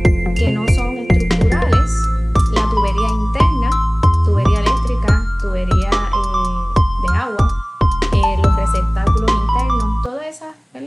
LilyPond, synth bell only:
\new Staff \with { instrumentName = "Synth bell" } { \time 4/4 \key a \minor \tempo 4 = 143 c''''8. f''''8. d''''8 r8 c''''4 a'''8 | e'''4 r8 d'''8 c'''8 b''8 d'''8 r8 | c'''8. e'''8. c'''8 r8 d'''8 c'''8 r8 | f'''4 r8 e'''8 d'''8 c'''8 d'''8 r8 |
c'''8. f'''8. d'''8 r8 c'''4 a''8 | e'''4 r8 d'''8 c'''8 b''8 d'''8 r8 | }